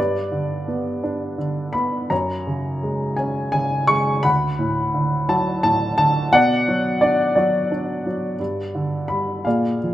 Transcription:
Already playing: G2 D5
0.00 B4
0.32 D3
0.68 B3
1.04 D4
1.38 D3
1.73 B3 B5
2.10 F#2 C#5 A#5
2.47 C#3
2.83 G#3
3.17 C#4 G#5
3.52 C#3 G#5
3.87 G#3 C#6
4.23 D2 F#5 B5
4.59 A2
4.94 D3
5.29 F#3 A5
5.63 A2 A5
5.98 D3 A5
6.33 B2 D5 F#5
6.68 F#3
7.01 D4 D5
7.35 F#3 F#4 D5
7.71 D4
8.06 F#3
8.39 G2
8.75 D3
9.08 G3 B5
9.45 A#2 G#4 D5 F5
9.83 F3

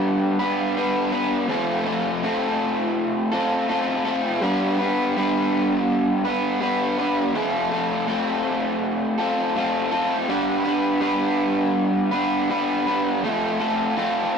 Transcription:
Already playing: G3 B3 D4 B4
0.39 B3 D4 B4
0.76 G3 B3 D4 B4
1.12 B3 D4 B4
1.48 F3 A3 C4 F4 A4
1.86 C4 F4 A4
2.23 A3 C4 F4 A4
3.32 C4 F4 A4
3.68 A3 C4 F4 A4
4.05 C4 F4 A4
4.41 G3 B3 D4 B4
4.79 B3 D4 B4
5.17 G3 B3 D4 B4
6.25 B3 D4 B4
6.61 G3 B3 D4 B4
6.99 B3 D4 B4
7.35 F3 A3 C4 F4 A4
7.71 C4 F4 A4
8.07 A3 C4 F4 A4
9.18 C4 F4 A4
9.56 A3 C4 F4 A4
9.91 C4 F4 A4
10.28 G3 B3 D4 B4
10.64 B3 D4 B4
11.01 G3 B3 D4 B4
12.12 B3 D4 B4
12.49 G3 B3 D4 B4
12.86 B3 D4 B4
13.23 F3 A3 C4 F4 A4
13.59 C4 F4 A4
13.96 A3 C4 F4 A4

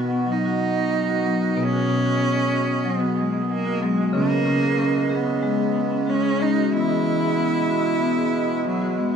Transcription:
Already playing: B2 D#3 B3 F#4
0.13 B3
0.27 F#3
0.31 D#4
0.45 F#4
0.77 B3
0.92 F#3
1.09 F#4
1.25 F#3 B3
1.42 F#4
1.57 B2 B3 G#4
1.63 C#4
1.73 F#4
1.89 B2 B3
2.05 F#4
2.20 B3
2.52 F#4
2.69 B3
2.85 F#3
2.90 B3
3.00 F#4
3.20 G#3
3.33 B3
3.42 B3
3.50 F#3 A#3
3.65 F#4
3.81 F#3 G#3 B3
3.98 F#4
4.11 C#3 E3 G#3 A#3 C#4
4.30 G#4
4.45 C#3 C#4
4.62 G#4
4.78 C#4
5.09 G#4
5.14 B3
5.25 C#4
5.43 G#3
5.58 G#4
5.92 C#4
6.07 G#3 C#4
6.23 G#4
6.39 G#3 C#4 D#4
6.56 F#4
6.71 B2 E3 B3 E4
6.89 G#4
7.04 E3 B3
7.22 G#4
7.37 B3
7.69 F#4
7.86 B3
8.00 B3
8.17 G#4
8.50 B3
8.65 F#3 B3
8.81 F#4
8.98 G#3 B3

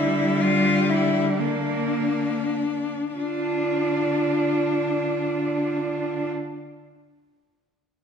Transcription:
Already playing: D3 G3 E4
0.41 F4
0.89 E4
1.39 A#3 D4
3.16 D3 D4 F4

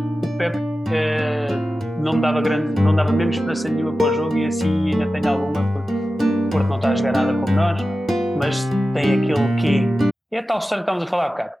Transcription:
Already playing: A#2 D4 D#4
0.23 D5
0.54 D4
0.86 A2
1.18 C4
1.48 C4 F4
1.81 A#2
2.12 A#3
2.44 A#3 D4
2.76 G2
3.08 A#3
3.37 C4
3.67 A#3
4.00 A#4
4.31 A#3
4.61 F#2
4.92 A3
5.23 A3 D4
5.55 G2
5.88 A#3
6.19 A#3 D4
6.51 G2
6.83 A#3
7.15 A#3 D4
7.47 G2
7.79 B3
8.09 B3 F4
8.42 C3
8.71 G3
9.03 G3 D#4
9.36 A#2
9.66 G3
9.99 G3 D4

